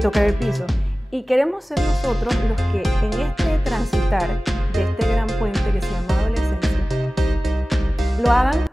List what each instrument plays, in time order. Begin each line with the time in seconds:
0.01 closed hi-hat
0.15 analog synth bass C2, synth keys E4 G4 C5 E5, kick, snare, clap, closed hi-hat
0.28 closed hi-hat
0.42 analog synth bass C3, synth keys E4 G4 C5 E5, closed hi-hat
0.55 closed hi-hat
0.69 kick, snare
1.77 analog synth bass F1, synth keys F4 G#4 C5 F5, kick, closed hi-hat, crash
2.04 analog synth bass F1, synth keys F4 G#4 C5 F5, closed hi-hat
2.31 analog synth bass F1, synth keys F4 G#4 C5 F5, kick, snare, clap, closed hi-hat
2.58 analog synth bass F2, synth keys F4 G#4 C5 F5, closed hi-hat
2.85 analog synth bass F1, synth keys F4 G#4 C5 G5, kick, closed hi-hat
3.12 analog synth bass F1, synth keys F4 G#4 C5 F5, closed hi-hat
3.39 analog synth bass F1, synth keys F4 G#4 C5 F5, kick, snare, clap, closed hi-hat
3.66 analog synth bass F1, synth keys F4 G#4 C5 F5, open hi-hat
3.93 analog synth bass F1, synth keys F4 G#4 C5 G5, kick, closed hi-hat
4.20 analog synth bass F1, synth keys F4 G#4 C5 F5, closed hi-hat
4.47 analog synth bass F1, synth keys F4 G#4 C5 F5, kick, snare, clap, closed hi-hat
4.74 analog synth bass F2, synth keys F4 G#4 C5 D#5, closed hi-hat
5.01 analog synth bass F1, synth keys F4 G#4 C5 F5, kick, closed hi-hat
5.28 analog synth bass F1, synth keys F4 G#4 C5 F5, closed hi-hat
5.55 analog synth bass F1, synth keys F4 G#4 C5 G5, kick, snare, clap, closed hi-hat
5.82 analog synth bass F1, synth keys F4 G#4 C5 F5, open hi-hat
6.09 analog synth bass C2, synth keys D#4 G4 C5 D#5, kick, closed hi-hat
6.36 analog synth bass C2, synth keys D#4 G4 C5 D#5, closed hi-hat
6.63 analog synth bass C2, synth keys D#4 G4 C5 D#5, kick, snare, clap, closed hi-hat
6.90 analog synth bass C3, synth keys D#4 G4 C5 D#5, closed hi-hat
7.17 analog synth bass C2, synth keys D#4 G4 C5 D#5, kick, closed hi-hat
7.44 analog synth bass C2, synth keys D#4 G4 C5 D#5, closed hi-hat
7.71 analog synth bass C2, synth keys D#4 G4 C5 D#5, kick, snare, clap, closed hi-hat
7.98 analog synth bass C2, synth keys D#4 G4 C5 F5, open hi-hat
8.26 analog synth bass C2, synth keys D#4 G4 C5 D#5, kick, closed hi-hat
8.53 analog synth bass C2, synth keys D#4 G4 C5 D#5, closed hi-hat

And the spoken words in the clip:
tocar el piso. Y queremos ser nosotros los que en este transitar de este gran puente que se llama adolescencia, lo hagan